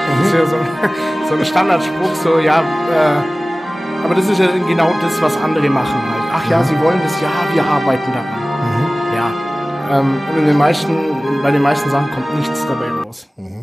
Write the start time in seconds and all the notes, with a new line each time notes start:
Already playing: D#2 D#3 F3 G3 D#4 F4 G4 G#4 F5
0.00 G3 D#4 A#4
0.24 D#3 G3 A#3
0.48 G3 D#4
0.73 D#2 D#3 G3 A#3 D#4 G4 D#5 C6
0.97 G3 D#4 A#4
1.22 D#3 A#3 C5 A#5
1.46 G3 D#4
1.70 D#2 D#3 A#3 G4 C6
1.94 G3 D#4 A#4
2.17 D#3 F3 G3 A#3 F4 G#4 F5 A#5
2.42 G3 D#4
2.65 D#2 D#3 F3 C4 G#5
2.88 G#3 D#4
3.13 F3 C4
3.38 G#3 D#4
3.61 D#2 F3 G3 C4 G4 G#4 A#4 G5 C6
3.86 G#3 D#4
4.10 F3 C4 D#4 A#5
4.34 G#3 C4 D#4
4.58 D#2 D#3 F3 G#3 C4 G#4 C5 G#5 C6
4.83 G#3 D#4 F4
5.07 F3 C4 D#6
5.30 G#3 D#4 F4
5.54 D#2 F3 G#3 C4 G#4 C5 G#5 D6
5.78 G#3 D#4 F4
6.02 F3 C4 D#4 C6
6.25 G#3 C4 D#4
6.48 D2 D3 G3 G#3 F4 G4 A#4 G5 B5
6.71 B3 D4 F4
6.94 G#3 F4 A#5
7.18 B3 D4 F4
7.42 D2 G#3 F4 G#4 B5
7.64 B3 D4 F4
7.88 G#3 F4 A#5
8.11 B3 D4
8.34 D2 D3 F3 G#3 F4 G#4 F5
8.58 B3 D4
8.81 G#3 F4 G4
9.06 B3 D4
9.30 D2 G#3 F4 G#4 G#5
9.54 B3 D4
9.78 G3 G#3 F4 G4 A#4 G5
10.02 B3 D4
10.26 D#2 D#3 G3 D#4 A#5
10.51 A#3 G4 A#4
10.75 G3 D#4 C5 A#5
10.99 A#3 G4 A#4
11.21 D#2 G3 G#3 D#4 G#4 C5 G#5 C6
11.46 A#3 G4 A#4
11.69 G3 A#3 D#4
11.93 A#3 D#4 G4
12.16 D#2 G3 A#3 D#4 A#4 D#5 A#5
12.40 A#3 G4
12.64 G3 D#4 C5 D6
12.87 A#3 G4 A#4